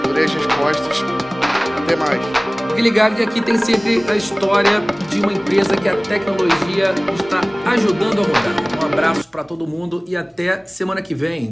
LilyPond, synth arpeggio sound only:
\new Staff \with { instrumentName = "Synth arpeggio sound" } { \time 4/4 \key g \minor \tempo 4 = 130 g'16 g'16 r16 a'16 r16 g'16 d''16 bes'16 r16 f'16 r8 d'16 g'16 g'16 d'16 | g'16 g'16 r16 a'16 r16 g'16 d''16 bes'16 r2 | g'16 g'16 r16 a'16 r16 g'16 d''16 bes'16 r16 f'16 r8 d'16 g'16 g'16 d'16 | g'16 g'16 r16 a'16 r16 g'16 d''16 bes'16 r16 f'16 r8 d'16 g'16 g'16 d'16 |
g'16 g'16 r16 a'16 r16 g'16 d''16 bes'16 r16 f'16 r8 d'16 g'16 g'16 d'16 | }